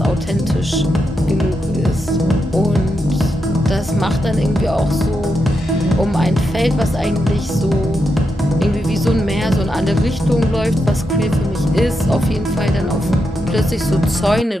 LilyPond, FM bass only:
\new Staff \with { instrumentName = "FM bass" } { \clef bass \time 4/4 \key e \phrygian \tempo 4 = 133 r8 d,,16 e,,8 r16 g,,8 r8 g,,8 r8 e,,8 | r8 e,,16 b,,8 r16 e,,8 r8 g,,8 r8 e,,8 | r8 d,,16 e,,8 r16 g,,8 r8 g,,8 r8 e,,8 | r8 e,,16 b,,8 r16 e,,8 r8 g,,8 r8 e,,8 |
r8 d,,16 e,,8 r16 g,,8 r8 g,,8 r8 e,,8 | r8 e,,16 b,,8 r16 e,,8 r8 g,,8 r8 e,,8 | r8 d,,16 e,,8 r16 g,,8 r8 d,,8 r8 e,,8 | r8 e,,16 b,,8 r16 e,,8 r8 g,,8 r8 e,,8 | }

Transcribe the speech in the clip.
authentisch genug ist? Und das macht dann irgendwie auch so um ein Feld, was eigentlich so irgendwie wie so ein Meer so in alle Richtungen läuft, was queer für mich ist, auf jeden Fall dann auf plötzlich so Zäune